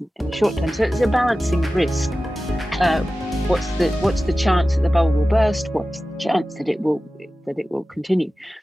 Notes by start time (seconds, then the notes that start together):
0.20 C#2 C#3 E3 G#3 C#4 E4 G#4 C#5 D#6, kick, closed hi-hat, riser
0.33 E5, cross-stick, closed hi-hat
0.44 E4 E5, open hi-hat
0.57 C#2 C#3 E4 G#4 C#5, closed hi-hat
0.68 G#4, kick, clap, closed hi-hat
0.81 C#2 E5, closed hi-hat
0.92 C#3 E4 G#4 D#5 G#5, cross-stick, open hi-hat
1.05 C#2 C#4, closed hi-hat
1.16 C#4 F#5, kick, closed hi-hat
1.28 C#3 E4 G#4 D#5 E5, closed hi-hat
1.40 C#2 C#4 E5, open hi-hat
1.53 C#5, closed hi-hat
1.64 C#3 E4 G#4 C#5, kick, clap, closed hi-hat
1.76 C#2 E5, closed hi-hat
1.88 G#4, open hi-hat
2.00 G#5, closed hi-hat
2.12 G#1 G#2 C3 F#3 C4 D#4 F#4 G#4 D#5 F#5, kick, closed hi-hat
2.24 C5, cross-stick, closed hi-hat
2.36 D#4, open hi-hat
2.49 G#1 G#2 C4 D#4 F#4 G#4 D#5, closed hi-hat
2.60 F#4 G#5, kick, clap, closed hi-hat
2.73 G#1 C5, closed hi-hat
2.84 G#2 C4 D#4 F#4 G#4 F#5, open hi-hat
2.96 G#1 C4, closed hi-hat
3.08 C4 F#5, kick, closed hi-hat
3.21 G#2 C4 D#4 F#4 G#4 C5 F#5, closed hi-hat
3.32 G#1 C4, open hi-hat
3.45 G#4, closed hi-hat
3.56 G#2 C4 D#4 F#4 G#4 D#5, kick, clap, closed hi-hat
3.69 G#1 C5, closed hi-hat
3.80 F#4, open hi-hat
3.93 D#5, closed hi-hat
4.04 C#2 C#3 E3 G#3 C#4 E4 G#4 C#5, kick, snare, open hi-hat